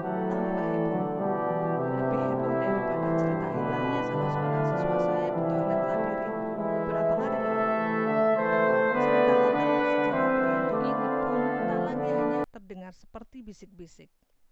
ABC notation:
X:1
M:3/4
L:1/8
Q:1/4=102
K:Am
V:1 name="Cornet"
^f d3 d2 | e2 e2 c2 | B3 f d2 | e3 z e2 |
e4 c2 | d2 ^f2 e2 | f4 d2 |]
V:2 name="Flugelhorn"
A4 G2 | G2 E3 z | D6 | E4 E2 |
A3 e c2 | B2 B2 c2 | d2 A2 B2 |]
V:3 name="Trombone" clef=bass
^F,2 E, F, G, E, | C,3 G, E, z | B,,2 D,2 F,2 | E, G, A, A, ^G, G, |
A,4 A,2 | B,2 D2 C2 | A, C B, A, B, D |]
V:4 name="Euphonium" clef=bass
A,,3 D, B,,2 | E,, G,, A,, B,, A,, G,, | D, B,, G,, A,, B,, B,, | C,3 z E,2 |
C, C, E, D, E, C, | D, ^C, D, D, E, E, | D,3 F, D,2 |]